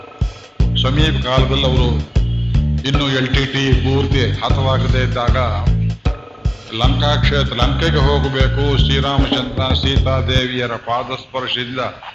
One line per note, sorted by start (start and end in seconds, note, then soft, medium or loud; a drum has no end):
0.21 kick medium
0.21 open hi-hat medium
0.44 closed hi-hat soft
0.60 0.96 A#1 medium
0.60 kick loud
0.60 closed hi-hat loud
0.99 1.20 C2 medium
0.99 kick medium
0.99 closed hi-hat medium
1.22 closed hi-hat soft
1.38 1.59 C2 medium
1.38 kick loud
1.38 cross-stick loud
1.38 closed hi-hat medium
1.62 1.77 D2 medium
1.77 1.98 D2 medium
1.77 kick medium
1.77 closed hi-hat medium
2.00 closed hi-hat soft
2.16 2.52 A#1 medium
2.16 kick loud
2.16 closed hi-hat medium
2.55 2.76 D2 loud
2.55 kick medium
2.55 closed hi-hat medium
2.78 closed hi-hat medium
2.94 kick loud
2.94 cross-stick loud
2.94 closed hi-hat medium
3.33 kick medium
3.33 open hi-hat medium
3.56 closed hi-hat medium
3.72 4.08 F1 medium
3.72 kick loud
3.72 closed hi-hat medium
4.11 4.32 G1 loud
4.11 kick medium
4.11 closed hi-hat medium
4.34 closed hi-hat soft
4.50 4.71 G1 medium
4.50 kick loud
4.50 cross-stick medium
4.50 closed hi-hat medium
4.74 4.88 A1 medium
4.89 5.10 A1 medium
4.89 kick medium
4.89 closed hi-hat medium
5.12 closed hi-hat medium
5.27 5.64 F1 medium
5.27 kick loud
5.27 closed hi-hat medium
5.66 5.88 A1 medium
5.66 kick medium
5.66 closed hi-hat medium
5.90 closed hi-hat medium
6.05 kick loud
6.05 cross-stick loud
6.05 closed hi-hat medium
6.45 kick medium
6.45 open hi-hat medium
6.68 closed hi-hat soft
6.84 7.20 A#1 loud
6.84 kick loud
6.84 closed hi-hat loud
7.23 7.44 C2 medium
7.23 kick medium
7.23 closed hi-hat medium
7.46 closed hi-hat soft
7.62 7.83 C2 medium
7.62 kick loud
7.62 cross-stick loud
7.62 closed hi-hat medium
7.86 8.01 D2 medium
8.01 8.22 D2 medium
8.01 kick medium
8.01 closed hi-hat medium
8.24 closed hi-hat medium
8.40 8.76 A#1 medium
8.40 kick loud
8.40 closed hi-hat medium
8.79 9.00 D2 loud
8.79 kick loud
8.79 closed hi-hat medium
9.02 closed hi-hat medium
9.18 kick loud
9.18 snare medium
9.32 snare medium
9.57 mid tom medium
9.70 floor tom medium
9.83 floor tom medium
9.96 10.32 F1 medium
9.96 kick loud
9.96 closed hi-hat medium
10.35 kick medium
10.35 closed hi-hat medium